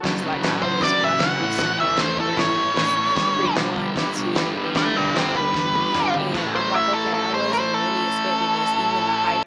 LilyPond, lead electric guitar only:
\new Staff \with { instrumentName = "Lead electric guitar" } { \time 4/4 \key a \mixolydian \tempo 4 = 152 r4. c''8 d''8 e''8 fis''4~ | fis''8 e''8 c''8 a'8 cis''2~ | cis''4 r2. | <e'' a''>8 <b' g''>8 <g' e''>8 b'2 r8 |
r8 c''8 e''8 a'8 a'8 c''8 c''8 a'8~ | a'1 | }